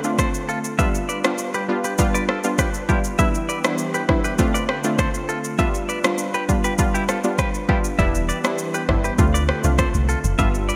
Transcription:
Already playing: analog synth pad D3 A3 C4 F4
0.04 synth pluck A3 C4 D4 F4, shaker
0.19 clean electric guitar A4 C5, kick, cross-stick, shaker
0.34 shaker
0.49 clean electric guitar F4 A4, shaker
0.64 shaker
0.79 synth pluck G3 B3 D4 F4, analog synth pad G3 D4 B4, clean electric guitar B4 E5, kick, shaker
0.95 shaker
1.09 clean electric guitar B4 D5, shaker
1.24 synth pluck G3 B3 D4 F4, cross-stick, shaker
1.38 shaker
1.54 clean electric guitar G4 B4, shaker
1.69 synth pluck G3 B3 D4 F4
1.84 clean electric guitar G4 B4, shaker
1.98 synth pluck G3 B3 D4 F4, kick, shaker
2.14 clean electric guitar B4 D5, shaker
2.29 clean electric guitar F4 A4, cross-stick
2.44 synth pluck G3 B3 D4 F4, shaker
2.58 clean electric guitar G4 B4, kick, cross-stick, shaker
2.74 shaker
2.88 synth pluck G3 B3 D4 F4, clean electric guitar E4 G4, kick, shaker
3.04 shaker
3.19 analog synth pad E3 B3 G4, synth pluck G3 B3 D4 E4, clean electric guitar B4 E5, kick, shaker
3.35 shaker
3.49 clean electric guitar B4 D5, shaker
3.64 synth pluck G3 B3 D4 E4, cross-stick, shaker
3.78 shaker
3.94 clean electric guitar G4 B4, shaker
4.08 synth pluck G3 B3 D4 E4, kick, cross-stick
4.24 clean electric guitar G4 B4, shaker
4.38 analog synth pad D3 A3 C4 F4, synth pluck A3 C4 D4 F4, kick, shaker
4.54 clean electric guitar B4 D5, shaker
4.69 clean electric guitar G4 B4, cross-stick
4.84 synth pluck A3 C4 D4 F4, shaker
4.99 clean electric guitar A4 C5, kick, cross-stick, shaker
5.14 shaker
5.29 clean electric guitar F4 A4, shaker
5.44 shaker
5.58 synth pluck G3 B3 D4 F4, analog synth pad G3 D4 B4, clean electric guitar B4 E5, kick, shaker
5.75 shaker
5.89 clean electric guitar B4 D5, shaker
6.04 synth pluck G3 B3 D4 F4, cross-stick, shaker
6.18 shaker
6.34 clean electric guitar G4 B4, shaker
6.48 synth pluck G3 B3 D4 F4, kick, shaker
6.64 clean electric guitar G4 B4, shaker
6.78 synth pluck G3 B3 D4 F4, kick, shaker
6.94 clean electric guitar E4 G4, shaker
7.09 clean electric guitar F4 A4, cross-stick, shaker
7.24 synth pluck G3 B3 D4 F4, shaker
7.38 clean electric guitar G4 B4, kick, cross-stick, shaker
7.54 shaker
7.68 synth pluck G3 B3 D4 F4, clean electric guitar E4 G4, kick
7.84 shaker
7.98 log drum bass E1, analog synth pad E3 B3 G4, synth pluck G3 B3 D4 E4, clean electric guitar B4 E5, kick, shaker
8.15 shaker
8.29 clean electric guitar B4 D5, shaker
8.44 synth pluck G3 B3 D4 E4, cross-stick, shaker
8.58 shaker
8.74 clean electric guitar G4 B4, shaker
8.88 log drum bass G1, synth pluck G3 B3 D4 E4, kick, cross-stick
9.04 clean electric guitar G4 B4, shaker
9.18 log drum bass D2, analog synth pad D3 A3 C4 F4, synth pluck A3 C4 D4 F4, kick, shaker
9.34 clean electric guitar B4 D5, shaker
9.49 clean electric guitar G4 B4, cross-stick
9.64 log drum bass C2, synth pluck A3 C4 D4 F4, shaker
9.78 clean electric guitar A4 C5, kick, cross-stick, shaker
9.94 log drum bass C2, shaker
10.09 clean electric guitar F4 A4, shaker
10.24 log drum bass F1, shaker
10.38 log drum bass G1, synth pluck G3 B3 D4 F4, analog synth pad G3 D4 B4, clean electric guitar B4 E5, kick, shaker
10.55 shaker
10.69 clean electric guitar B4 D5, shaker

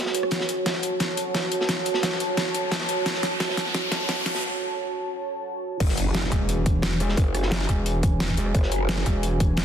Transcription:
Already playing: analog synth pad F#4 C#5 G#5
0.06 snare
0.14 closed hi-hat
0.23 cross-stick
0.31 analog synth pad A5, snare, closed hi-hat, riser
0.40 snare
0.49 closed hi-hat
0.66 snare, closed hi-hat
0.74 snare
0.82 closed hi-hat
1.00 snare, closed hi-hat
1.17 closed hi-hat
1.35 snare, closed hi-hat
1.52 closed hi-hat
1.61 snare
1.69 snare, closed hi-hat
1.85 closed hi-hat
1.94 snare
2.03 snare, closed hi-hat
2.12 snare
2.20 closed hi-hat
2.37 snare, closed hi-hat
2.55 closed hi-hat
2.71 snare, closed hi-hat
2.80 snare
2.89 closed hi-hat
3.06 snare, closed hi-hat
3.14 snare
3.23 snare, closed hi-hat
3.40 snare, closed hi-hat
3.49 snare
3.57 snare, closed hi-hat
3.66 snare
3.75 snare, closed hi-hat
3.91 snare, closed hi-hat
4.00 snare
4.09 snare, closed hi-hat
4.25 snare, closed hi-hat
4.35 snare
5.80 wobble bass F#1, analog synth pad F#4 C#5 G#5, kick, closed hi-hat, crash, impact
5.89 snare
5.97 closed hi-hat
6.14 snare, closed hi-hat
6.23 snare
6.32 wobble bass E1, kick, closed hi-hat
6.49 closed hi-hat
6.66 kick, closed hi-hat
6.82 snare, closed hi-hat
7.00 cross-stick, closed hi-hat
7.09 snare
7.17 wobble bass F#1, kick, closed hi-hat
7.34 cross-stick, closed hi-hat
7.43 snare
7.51 snare, closed hi-hat
7.60 snare
7.69 wobble bass E1, kick, closed hi-hat
7.86 closed hi-hat
8.03 kick, closed hi-hat
8.20 snare, closed hi-hat
8.28 kick, snare
8.37 closed hi-hat
8.46 cross-stick
8.54 wobble bass F#1, kick, closed hi-hat
8.63 snare
8.72 closed hi-hat
8.89 snare, closed hi-hat
8.97 snare
9.06 wobble bass E1, kick, closed hi-hat
9.23 closed hi-hat
9.40 kick, closed hi-hat
9.57 snare, closed hi-hat

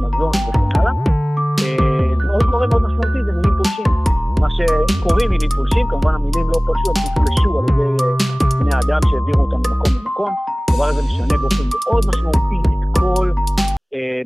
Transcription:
Already playing: 808-style bass G1, celesta D6
0.13 celesta A#5
0.23 808-style bass A1
0.33 celesta G5, snare
0.39 808-style bass G1
0.54 808-style bass G2, celesta A#5, kick
0.75 808-style bass D2, celesta A5, kick
0.96 808-style bass D3
1.06 808-style bass D3, kick
1.37 celesta D6
1.58 snare
1.78 808-style bass D3, celesta D6, kick
1.99 808-style bass D2
2.20 808-style bass C2, celesta F#6
2.30 808-style bass D2
2.40 808-style bass D2, celesta D6, kick
2.61 808-style bass A2
2.71 808-style bass D2, kick
3.03 celesta F#6, cross-stick
3.13 808-style bass C2
3.28 808-style bass D2
3.44 808-style bass D2, celesta D6, kick
3.65 celesta A5, snare
3.85 808-style bass D2, celesta C6, kick, cross-stick
4.06 808-style bass D#1, celesta A#5, kick, closed hi-hat
4.27 808-style bass D#2
4.37 808-style bass D#1, kick
4.68 celesta D6, closed hi-hat
4.88 808-style bass G2, snare, closed hi-hat
4.99 808-style bass D#1
5.09 808-style bass D#1, celesta D6, kick, closed hi-hat
5.20 closed hi-hat
5.30 808-style bass D#1
5.40 closed hi-hat
5.51 808-style bass G1, celesta D#6, closed hi-hat
5.71 808-style bass D#1, celesta A#5, kick, closed hi-hat
5.92 808-style bass D1
6.02 808-style bass D#1, kick
6.33 celesta C6, closed hi-hat
6.54 closed hi-hat
6.75 celesta A#5
6.85 808-style bass F#1, closed hi-hat
6.96 celesta G5, snare
7.01 808-style bass D#1
7.06 closed hi-hat
7.16 808-style bass D#2, celesta A#5, kick
7.27 closed hi-hat
7.37 808-style bass C2, celesta C6, kick, closed hi-hat
7.58 808-style bass C3
7.68 808-style bass C3, kick
7.99 celesta D6, closed hi-hat
8.20 snare, closed hi-hat
8.40 808-style bass C3, celesta D6, kick, closed hi-hat
8.51 closed hi-hat
8.61 808-style bass C2
8.71 closed hi-hat
8.82 808-style bass A#1, celesta D#6, closed hi-hat
8.92 808-style bass C2
9.02 808-style bass C2, celesta C6, kick, closed hi-hat
9.23 808-style bass G2
9.33 808-style bass C2, kick
9.54 808-style bass A#1
9.64 celesta D#6, cross-stick, closed hi-hat
9.70 808-style bass C2
9.85 kick, snare
10.06 celesta C6
10.27 celesta G5
10.47 celesta A#5
10.68 808-style bass G1, celesta A#5, kick, closed hi-hat, crash
11.09 808-style bass G2
11.20 808-style bass G1
11.30 808-style bass G1, celesta D6, kick, cross-stick, closed hi-hat
11.51 snare, closed hi-hat
11.71 celesta D6, closed hi-hat
11.82 closed hi-hat
11.92 808-style bass G1
12.02 closed hi-hat
12.13 808-style bass A#1, celesta D#6, cross-stick, closed hi-hat
12.33 808-style bass G1, celesta A#5, kick, closed hi-hat
12.54 808-style bass F#1
12.64 808-style bass G1, kick
12.85 808-style bass A1
12.96 808-style bass G1, celesta D6, kick, cross-stick, closed hi-hat
13.16 closed hi-hat
13.37 celesta A#5
13.47 closed hi-hat
13.58 celesta G5, snare
13.68 closed hi-hat

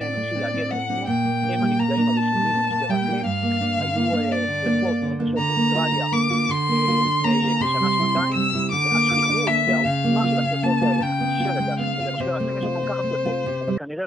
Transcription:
Already playing: nylon-string guitar A2 C4 D4
0.00 violin D5
0.17 nylon-string guitar A3
0.35 nylon-string guitar C4 D4
0.54 nylon-string guitar C4
0.70 nylon-string guitar A3, violin F#5
0.89 nylon-string guitar C4 D4
1.07 nylon-string guitar A#2, violin G5
1.25 nylon-string guitar A#3
1.43 nylon-string guitar A#3 D4
1.60 nylon-string guitar G3
1.79 nylon-string guitar A#3, violin A#5
1.97 nylon-string guitar A#3 D4
2.17 violin A5
2.34 nylon-string guitar G3
2.52 nylon-string guitar A#3 D4
2.71 nylon-string guitar A#3
2.89 nylon-string guitar G3, violin G5
3.07 nylon-string guitar A#3 D4
3.24 nylon-string guitar G2, violin F5
3.43 nylon-string guitar A#3
3.60 nylon-string guitar A#3 D4
3.78 nylon-string guitar D3
3.95 nylon-string guitar A#3
4.12 nylon-string guitar A#3 D4
4.32 violin D5
4.48 nylon-string guitar D3
4.65 nylon-string guitar A#3 D4
4.85 nylon-string guitar A#3
5.02 nylon-string guitar D3
5.20 nylon-string guitar A#3 D4
5.38 nylon-string guitar D3, violin A#5
5.56 nylon-string guitar A#3
5.74 nylon-string guitar A#3 F4
5.92 nylon-string guitar D4
6.12 nylon-string guitar A#3, violin D6
6.29 nylon-string guitar A#3 F4
6.49 nylon-string guitar D3, violin C6
6.69 nylon-string guitar A#3
6.87 nylon-string guitar A#3 F4
7.05 nylon-string guitar D4
7.24 nylon-string guitar A#3, violin A#5
7.42 nylon-string guitar A#3 F4
7.60 nylon-string guitar C3, violin C6
7.80 nylon-string guitar G3
7.99 nylon-string guitar G3 E4
8.16 nylon-string guitar C4
8.34 nylon-string guitar G3, violin E6
8.54 nylon-string guitar G3 E4
8.71 nylon-string guitar D3, violin D6
8.91 nylon-string guitar A#3
9.10 nylon-string guitar A#3 F4
9.29 nylon-string guitar D4
9.47 nylon-string guitar A#3, violin E5
9.67 nylon-string guitar A#3 F4
9.85 nylon-string guitar C#3, violin F5
10.04 nylon-string guitar A#3
10.23 nylon-string guitar A#3 F4
10.44 nylon-string guitar C#4
10.63 nylon-string guitar A#3, violin A5
10.81 nylon-string guitar A#3 F4
11.00 nylon-string guitar C#3, violin G5
11.20 nylon-string guitar B3
11.40 nylon-string guitar B3 F4
11.59 nylon-string guitar G#3
11.79 nylon-string guitar B3, violin F5
11.99 nylon-string guitar B3 F4
12.20 nylon-string guitar C3, violin C5
12.40 nylon-string guitar A3
12.62 nylon-string guitar A3 F4
12.83 nylon-string guitar C4
13.04 nylon-string guitar A3
13.25 nylon-string guitar A3 F4
13.46 nylon-string guitar C3
13.67 nylon-string guitar G3

